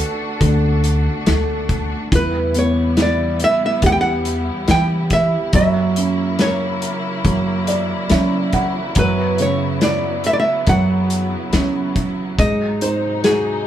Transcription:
0.00 0.40 D3 medium
0.00 0.79 A3 soft
0.00 2.08 A3 medium
0.00 2.08 D4 medium
0.00 1.22 F#4 soft
0.00 2.08 F#4 medium
0.00 0.37 A4 medium
0.41 1.06 D2 medium
0.41 2.08 D3 medium
0.41 kick medium
0.41 closed hi-hat medium
0.84 closed hi-hat soft
1.26 1.92 D2 medium
1.26 2.09 A3 medium
1.26 snare medium
1.26 closed hi-hat medium
1.69 kick medium
1.69 closed hi-hat soft
2.12 3.43 E2 medium
2.12 12.36 C#3 medium
2.12 5.50 E3 medium
2.12 5.51 G3 medium
2.12 5.51 B3 medium
2.12 12.36 E4 medium
2.12 2.57 B4 medium
2.12 kick medium
2.12 closed hi-hat medium
2.54 4.21 B3 soft
2.54 closed hi-hat soft
2.58 3.00 C#5 medium
2.97 4.64 E4 medium
2.97 snare medium
2.97 closed hi-hat medium
3.02 3.39 D5 medium
3.40 closed hi-hat soft
3.44 3.62 E5 medium
3.66 3.85 E5 medium
3.82 4.48 E2 loud
3.82 5.50 G4 medium
3.82 kick medium
3.82 closed hi-hat medium
3.86 3.91 F#5 loud
3.92 3.98 G5 medium
4.01 4.70 F#5 loud
4.25 closed hi-hat soft
4.68 5.34 E3 medium
4.68 5.51 E4 medium
4.68 5.13 G5 loud
4.68 snare medium
4.68 closed hi-hat medium
5.10 5.54 E5 medium
5.10 kick medium
5.10 closed hi-hat medium
5.53 6.85 F#2 medium
5.53 7.24 F#3 medium
5.53 13.66 F#3 medium
5.53 8.94 A#3 medium
5.53 6.41 E5 medium
5.53 kick medium
5.53 closed hi-hat medium
5.96 7.64 C#4 soft
5.96 closed hi-hat medium
6.39 8.07 A#4 soft
6.39 8.51 C#5 medium
6.39 snare medium
6.39 closed hi-hat medium
6.82 closed hi-hat medium
7.25 7.91 F#2 medium
7.25 8.93 F#3 medium
7.25 kick medium
7.25 closed hi-hat medium
7.67 8.08 D5 medium
7.67 closed hi-hat medium
8.10 8.77 F#3 medium
8.10 8.94 C#4 medium
8.10 8.51 E5 medium
8.10 snare medium
8.10 closed hi-hat medium
8.53 8.94 F#5 medium
8.53 kick medium
8.53 closed hi-hat soft
8.95 10.28 F#2 medium
8.95 10.67 F#3 medium
8.95 12.36 B3 medium
8.95 9.42 B4 medium
8.95 kick loud
8.95 closed hi-hat medium
9.38 11.07 C#3 soft
9.38 9.81 C#5 medium
9.38 closed hi-hat soft
9.81 11.50 E4 soft
9.81 10.23 D5 medium
9.81 snare medium
9.81 closed hi-hat medium
10.24 10.33 E5 medium
10.24 closed hi-hat soft
10.33 10.39 D5 medium
10.40 10.69 E5 medium
10.67 11.33 F#2 medium
10.67 12.35 F#3 medium
10.67 12.36 F#5 loud
10.67 kick medium
10.67 closed hi-hat medium
11.10 closed hi-hat soft
11.53 12.19 F#3 medium
11.53 12.37 C#4 medium
11.53 snare medium
11.53 closed hi-hat medium
11.96 kick medium
11.96 closed hi-hat soft
12.39 13.66 G#2 medium
12.39 13.66 C3 medium
12.39 13.66 G#3 medium
12.39 13.66 D#4 medium
12.39 12.83 D#5 medium
12.39 kick medium
12.39 closed hi-hat medium
12.81 13.66 D#4 soft
12.81 13.22 C5 medium
12.81 closed hi-hat soft
13.24 13.66 F#4 medium
13.24 13.66 G#4 medium
13.24 snare medium
13.24 closed hi-hat medium

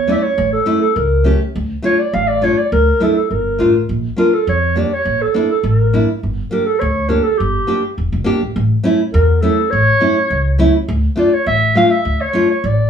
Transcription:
0.00 0.14 E2 medium
0.00 0.11 C#5 medium
0.08 0.22 A3 medium
0.08 0.23 C#4 medium
0.08 0.23 E4 medium
0.08 0.13 D5 loud
0.08 0.17 E5 medium
0.15 0.24 D5 medium
0.23 0.52 C#5 medium
0.38 0.55 A1 medium
0.53 0.79 A4 medium
0.66 0.81 A3 medium
0.66 0.81 C#4 medium
0.66 0.81 E4 medium
0.81 0.97 A4 medium
0.96 1.31 C#2 medium
0.96 1.40 A#4 medium
1.24 1.39 A3 medium
1.24 1.40 C#4 medium
1.24 1.40 G4 medium
1.56 1.73 D2 medium
1.82 1.98 A3 medium
1.82 1.98 D4 medium
1.82 1.98 F4 medium
1.82 2.00 C#5 medium
1.99 2.15 D5 medium
2.13 2.48 A1 loud
2.13 2.29 F5 loud
2.28 2.45 D5 medium
2.42 2.57 A3 medium
2.42 2.57 D4 medium
2.42 2.57 F4 medium
2.42 2.59 C#5 loud
2.57 2.72 D5 medium
2.72 2.89 D2 medium
2.72 2.99 A#4 loud
3.00 3.15 A3 medium
3.00 3.15 D4 medium
3.00 3.16 E4 medium
3.00 3.15 A4 medium
3.16 3.29 A4 medium
3.30 3.57 G1 medium
3.30 3.85 A#4 medium
3.59 3.86 A1 medium
3.59 3.74 A3 medium
3.59 3.74 D4 medium
3.59 3.74 F4 medium
3.89 4.06 A#1 medium
4.16 4.32 A#3 medium
4.16 4.32 D4 medium
4.16 4.32 F4 medium
4.16 4.35 A#4 medium
4.34 4.48 A4 medium
4.47 4.82 F2 medium
4.47 4.75 C#5 medium
4.76 4.91 A#3 medium
4.76 4.91 D4 medium
4.76 4.91 G4 medium
4.76 4.95 D5 medium
4.93 5.23 C#5 medium
5.05 5.23 A#1 medium
5.21 5.50 A4 medium
5.34 5.49 A#3 medium
5.34 5.49 D4 medium
5.34 5.50 E4 medium
5.51 5.67 A4 medium
5.63 5.99 A1 medium
5.63 6.09 A#4 medium
5.93 6.08 A#3 medium
5.93 6.08 D4 medium
5.93 6.08 E4 medium
6.23 6.41 G1 medium
6.51 6.66 A#3 medium
6.51 6.66 D4 medium
6.51 6.67 G4 medium
6.51 6.68 A#4 medium
6.66 6.81 A4 medium
6.80 7.16 D2 medium
6.80 7.10 C#5 medium
7.09 7.24 A#3 medium
7.09 7.24 D4 medium
7.09 7.25 G4 medium
7.09 7.25 A#4 medium
7.23 7.39 A4 medium
7.37 7.57 G1 medium
7.37 7.97 G4 medium
7.67 7.82 A#3 medium
7.67 7.83 D4 soft
7.67 7.83 G4 medium
7.98 8.11 E1 medium
8.12 8.25 F1 medium
8.24 8.40 G1 medium
8.24 8.40 A#3 medium
8.24 8.41 D4 medium
8.24 8.41 G4 medium
8.42 8.55 A1 medium
8.56 8.73 A1 medium
8.84 8.99 A3 medium
8.84 8.99 C#4 medium
8.84 9.00 E4 medium
9.13 9.49 E2 loud
9.13 9.43 A#4 medium
9.41 9.57 A3 medium
9.41 9.58 C#4 medium
9.41 9.58 E4 medium
9.41 9.72 A4 medium
9.70 9.90 A1 medium
9.70 10.59 C#5 loud
10.00 10.16 A3 medium
10.00 10.16 C#4 medium
10.00 10.16 E4 medium
10.30 10.65 C#2 medium
10.58 10.74 A3 medium
10.58 10.74 C#4 medium
10.58 10.74 E4 medium
10.88 11.06 D2 loud
11.16 11.31 A3 medium
11.16 11.32 D4 medium
11.16 11.32 F4 medium
11.16 11.35 D5 medium
11.34 11.46 C#5 medium
11.46 11.81 A1 loud
11.46 11.74 E5 loud
11.75 11.90 A3 medium
11.75 11.91 D4 medium
11.75 11.91 F4 medium
11.75 11.92 F5 loud
11.90 12.22 E5 loud
12.05 12.23 D2 medium
12.21 12.49 C#5 medium
12.33 12.48 A3 medium
12.33 12.49 D4 medium
12.33 12.49 F4 medium
12.50 12.67 C#5 medium
12.64 12.90 A1 medium
12.64 12.90 D5 medium

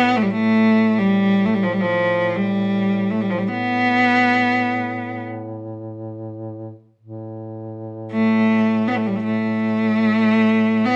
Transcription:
0.00 6.82 A2 soft
0.00 0.18 B3 medium
0.16 0.24 A3 medium
0.22 0.32 G3 medium
0.31 1.00 A3 medium
0.98 1.47 G3 medium
1.46 1.56 A3 medium
1.54 1.65 G3 medium
1.63 1.74 F3 medium
1.73 1.83 G3 medium
1.81 2.37 F3 medium
2.36 3.12 G3 medium
3.11 3.23 A3 medium
3.22 3.32 G3 medium
3.30 3.40 F3 medium
3.38 3.50 G3 medium
3.48 5.22 B3 medium
6.99 10.96 A2 soft
8.12 8.89 A3 medium
8.88 8.98 B3 medium
8.96 9.08 A3 medium
9.07 9.18 G3 medium
9.16 9.23 A3 medium
9.24 10.87 A3 medium
10.86 10.96 B3 medium

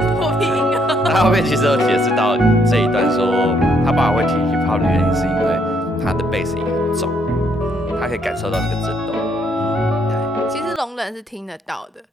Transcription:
0.00 0.47 A1 medium
0.00 0.47 A2 medium
0.00 1.01 A2 soft
0.00 1.15 C#4 soft
0.00 1.16 C#4 medium
0.00 1.22 C#4 soft
0.00 1.10 F#4 soft
0.00 3.61 F#4 medium
0.00 3.62 F#4 medium
0.00 1.20 A4 soft
0.00 0.13 F#5 medium
0.28 1.18 E5 medium
0.58 1.05 C#4 medium
0.58 1.04 F#4 medium
0.58 1.04 C#5 medium
1.02 3.54 A2 medium
1.06 3.47 D4 soft
1.11 3.59 F#4 soft
1.15 4.77 B3 medium
1.15 3.56 B4 soft
1.20 1.68 A1 medium
1.20 1.68 A2 medium
1.20 4.83 B3 medium
1.20 1.33 D5 medium
1.51 1.82 E5 medium
1.78 2.26 D4 medium
1.78 2.24 F#4 medium
1.78 2.25 B4 medium
1.78 2.10 F#5 medium
2.10 2.24 G#5 medium
2.40 2.89 A1 medium
2.40 2.88 A2 medium
2.40 2.54 F#5 medium
2.71 2.88 D5 medium
2.87 3.03 F#5 medium
2.99 3.46 D4 medium
2.99 3.45 F#4 medium
2.99 3.46 B4 medium
2.99 3.31 E5 medium
3.32 3.45 F#5 medium
3.43 4.75 E2 medium
3.48 4.77 D4 soft
3.52 4.72 E4 soft
3.57 5.38 D4 medium
3.57 4.81 D4 medium
3.57 4.81 B4 soft
3.61 4.09 E1 medium
3.61 4.09 E2 medium
3.61 3.75 G#5 medium
3.91 4.21 F#5 medium
4.20 4.66 D4 medium
4.20 4.65 E4 medium
4.20 4.66 B4 medium
4.20 4.36 E5 medium
4.53 4.66 F#5 medium
4.64 5.97 F#2 soft
4.68 6.00 C#4 soft
4.73 5.93 E4 soft
4.78 5.29 F#1 medium
4.78 5.29 F#2 medium
4.78 6.66 A3 medium
4.78 5.75 A3 medium
4.78 5.73 C#4 soft
4.78 6.04 A4 soft
4.84 4.97 G#5 medium
4.98 5.12 E5 medium
5.13 5.42 F#5 medium
5.41 6.03 C#4 soft
5.41 5.88 C#4 soft
5.41 5.87 E4 soft
5.41 5.88 A4 soft
5.41 5.82 E5 medium
5.86 8.47 E2 soft
5.90 8.50 G#3 soft
5.95 8.44 E4 soft
6.00 6.53 E1 soft
6.00 6.56 E4 soft
6.00 8.22 E4 soft
6.00 8.54 B4 soft
6.04 6.53 E2 soft
6.04 8.19 G#3 soft
6.04 7.57 B4 medium
6.65 7.13 G#3 soft
6.65 8.23 G#3 soft
6.65 7.12 E4 soft
6.65 6.95 G#4 soft
6.65 7.13 B4 soft
6.97 7.11 F#4 soft
7.28 7.78 B1 soft
7.28 7.78 B2 soft
7.28 7.42 E4 soft
7.60 7.74 F#4 soft
7.60 7.91 D5 soft
7.90 8.38 G#3 soft
7.90 8.37 E4 soft
7.90 8.05 G#4 soft
7.90 8.37 B4 soft
7.90 8.06 E5 soft
8.22 8.37 F#4 soft
8.22 8.36 F5 medium
8.36 9.58 A2 soft
8.41 9.62 A3 soft
8.45 9.75 E4 soft
8.50 9.02 A2 medium
8.50 9.77 E4 soft
8.50 9.71 C#5 soft
8.50 8.67 F#5 medium
8.50 triangle soft
8.54 9.03 A1 medium
8.54 10.76 C#4 soft
8.54 10.76 C#4 medium
8.54 9.73 E4 soft
8.83 8.90 E5 medium
8.98 9.05 C#5 medium
9.14 9.61 A3 soft
9.14 9.61 E4 soft
9.14 9.61 C#5 soft
9.14 9.44 D5 medium
9.43 9.77 E5 medium
9.59 10.76 A2 soft
9.63 10.76 A3 soft
9.68 10.76 F#4 soft
9.72 10.76 F#4 medium
9.72 10.76 C#5 soft
9.72 9.90 F#5 medium
9.76 10.25 A1 medium
9.76 10.25 A2 medium
9.76 10.76 F#4 medium
9.91 9.98 D5 medium
10.06 10.76 E5 medium
10.38 10.76 A3 soft
10.38 10.76 F#4 soft
10.38 10.76 C#5 soft

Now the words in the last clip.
破屁音啊。他后面其实有解释到这一段，说他爸爸会听 hip hop 的原因是因为 他的贝斯音很重。嗯，他可以感受到那个震动。嗯，对，其实聋人是听得到的。